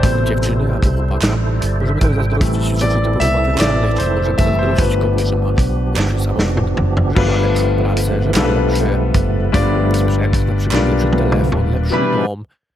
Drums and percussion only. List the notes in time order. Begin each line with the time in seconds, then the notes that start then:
0.03 kick, closed hi-hat
0.43 closed hi-hat
0.82 kick, closed hi-hat
1.21 snare, clap, closed hi-hat
1.62 closed hi-hat
2.01 kick, closed hi-hat
2.41 kick, closed hi-hat
2.81 closed hi-hat
3.21 closed hi-hat
3.58 snare, clap, closed hi-hat
4.00 closed hi-hat
4.38 kick, closed hi-hat
4.78 kick, closed hi-hat
5.18 closed hi-hat
5.58 kick, closed hi-hat
5.96 snare, clap
6.39 snare
6.57 mid tom
6.77 floor tom
6.97 floor tom
7.16 kick, crash
7.56 closed hi-hat
7.97 closed hi-hat
8.34 snare, clap, closed hi-hat
8.75 closed hi-hat
9.14 kick, closed hi-hat
9.54 kick, closed hi-hat
9.94 closed hi-hat
10.33 kick, closed hi-hat
10.71 snare, clap
11.13 high tom
11.32 mid tom
11.52 mid tom